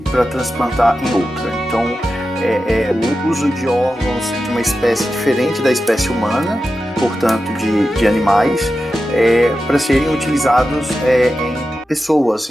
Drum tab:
HH |xxxxxx|xxxxxx|xxxxxx|xxxxxx|
SD |---o--|---o--|---o--|---o--|
BD |o-o---|o-o---|o-o---|o-o---|

HH |xxxxxx|xxxxxx|
SD |---o--|---o--|
BD |o-o---|o-o---|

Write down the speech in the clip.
para transplantar em outra. Então, é, é, o uso de órgãos de uma espécie diferente da espécie humana, portanto, de, de animais, é, para serem utilizados é, em pessoas,